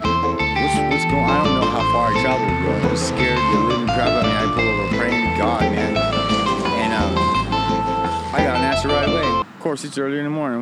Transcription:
0.05 E2 C4 E4 A4 C5, high conga, low conga, short guiro
0.22 C4 E4 A4, low timbale, short guiro
0.39 D2 A4, high conga, high timbale, long guiro
0.56 G4
0.74 D4 F4 A4, high conga, high timbale, short guiro
0.91 A4, high timbale, short guiro
1.09 A1, high conga, high timbale, long guiro
1.27 D4 F4 A4 C5
1.44 A1 D4 F4 A4 D5, high conga, high timbale, short guiro
1.61 D4 F4 A4 C5, high timbale, short guiro
1.79 A1 C5, high conga, high timbale, long guiro
2.13 C4 E4 A4, high conga, high timbale, short guiro
2.31 high timbale, short guiro
2.48 E2, high conga, high timbale, long guiro
2.65 C4 E4 A4
2.82 E2 C4 E4 B4, high conga, low conga, high timbale, low timbale, short guiro
3.00 C4 E4 A4, high timbale, short guiro
3.17 D2 A4, high conga, high timbale, long guiro
3.36 C5
3.52 D4 F4 A4, high conga, high timbale, short guiro
3.70 D5, high timbale, short guiro
3.87 A1 F5, high conga, high timbale, long guiro
4.04 D4 F4 A4 E5
4.22 A1 D4 F4 A4 D5, high conga, high timbale, short guiro
4.39 D4 F4 A4, high timbale, short guiro
4.56 A1 C5, high conga, high timbale, long guiro
4.91 C4 E4 A4 B4, high conga, high timbale, short guiro
5.08 A4, high timbale, short guiro
5.25 E2, high conga, high timbale, long guiro
5.43 C4 E4 A4, high timbale
5.60 E2 C4 E4 G4 A4, high conga, low conga, low timbale, short guiro
5.77 C4 E4 A4, low timbale, short guiro
5.95 A1 E5, high conga, long guiro
6.13 C4 E4 A4 D5
6.29 C4 E4 A4 D5, high conga, short guiro
6.46 C4 E4 G4 C5, short guiro
6.65 E2 B4, high conga, long guiro
6.82 A4
6.99 E2 C4 E4 G4, high conga, short guiro
7.17 C5, short guiro
7.34 A1 C5, high conga, long guiro
7.52 C4 E4 A4
7.69 C4 E4 A4, high conga, short guiro
7.85 C4 E4 A4, short guiro
8.03 E2, high conga, long guiro
8.37 E2 C4 E4 G4 B4, high conga, short guiro
8.55 A4, short guiro
8.72 F1 E5, high conga, long guiro
8.89 C4 F4 A4 D5
9.03 C4 F4 E5, high conga
9.07 A4 D5, short guiro
9.23 C4 F4 A4 C5, short guiro

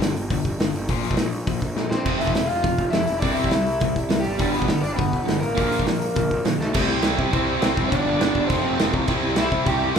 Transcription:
0.01 G1 G2 D3, snare, open hi-hat
0.16 G1, open hi-hat
0.30 G1 G2 D3, kick, open hi-hat
0.45 G1, kick, open hi-hat
0.59 G1 G2 D3, snare, open hi-hat
0.74 G1, open hi-hat
0.89 A#1 A#2 F3 A#3, kick, open hi-hat
1.02 A#1, open hi-hat
1.11 kick
1.17 A#1 A#2 F3, snare, open hi-hat
1.32 open hi-hat
1.47 A#1 A#2 F3, kick, open hi-hat
1.62 A#1, kick, open hi-hat
1.75 A#1 A#2 F3, snare
1.90 A#1 C4 C5, snare
2.05 F1 F2 C3 F3, kick, crash
2.18 F1 E4 E5, open hi-hat
2.27 kick
2.34 F1 F2 C3, snare, open hi-hat
2.47 F1 F4 F5, open hi-hat
2.63 F1 F2 C3, kick, open hi-hat
2.78 F1, kick, open hi-hat
2.90 F1 F2 C3 E4 E5, snare, open hi-hat
3.07 F1, open hi-hat
3.19 C2 C3 G3 D4 D5, kick, open hi-hat
3.23 C4
3.33 E4 E5
3.37 C2, open hi-hat
3.44 kick
3.51 C2 C3 G3, snare, open hi-hat
3.66 open hi-hat
3.80 C2 C3 G3, kick, open hi-hat
3.95 C2, kick, open hi-hat
4.09 C2 C3 G3, snare, open hi-hat
4.20 G4
4.24 G1 G3, open hi-hat
4.38 G1 G2 D3 G3, kick, open hi-hat
4.51 G1 B3 B4, open hi-hat
4.62 kick
4.68 G1 G2 D3, snare, open hi-hat
4.82 G1 D4 D5, open hi-hat
4.93 G2 B3 B4
4.97 G1 D3, kick, open hi-hat
5.13 G1, kick, open hi-hat
5.25 G1 G2 D3, snare, open hi-hat
5.40 A1 A#3 A#4, open hi-hat
5.55 A#1 A#2 D3 F3 A#3, kick, open hi-hat
5.70 A#1, open hi-hat
5.79 kick
5.85 A#1 A#2 D3 F3, snare, open hi-hat
6.02 open hi-hat
6.15 A#1 A#2 D3 F3, kick, open hi-hat
6.31 A#1, kick, open hi-hat
6.44 A#1 A#2 D3 F3, snare, open hi-hat
6.58 B1 A3 A4, snare
6.73 C2 C3 G3 C4 E4, kick, crash
6.87 C2
7.02 C2 C3 G3 C4 E4, snare, crash
7.19 C3, kick
7.31 C2 C3 G3 C4 E4 C5, kick, crash
7.61 C2 C3 G3 C4 E4, snare, crash
7.77 F1, kick
7.87 G2 D3 G3 B3 D4 D5
7.92 G1 D4, kick, crash
8.05 G1
8.18 G1 G2 D3 G3 B3 D4, snare, crash
8.35 G1, kick
8.46 F1 F2 C3 F3 A3 C4 C5, kick, crash
8.64 F1
8.77 F1 F2 C3 F3 A3 C4, snare, crash
8.93 C2, kick
9.07 C2 C3 G3 C4 E4, kick, crash
9.23 C2
9.36 C2 C3 G3 C4 E4, snare, crash
9.41 E5
9.52 C3, kick
9.65 C2 C3 G3 C4 E4 G4 G5, kick, crash
9.94 C2 G3 C4 E4

